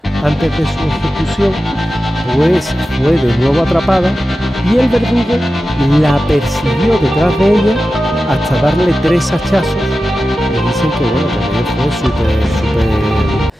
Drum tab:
SD |----------------|----------------|----------------|----------------|
T2 |----------------|----------------|----------------|----------------|
FT |----------------|----------------|----------------|----------------|
BD |----------------|----------------|----------------|----------------|

SD |----------------|----------------|----------------|----------------|
T2 |----------------|----------------|----------------|----------------|
FT |----------------|----------------|----------------|----------------|
BD |----------------|----------------|----------------|----------------|

SD |----o-----------|
T2 |----o-------o---|
FT |o-o--o--o-o--o--|
BD |o-------o-------|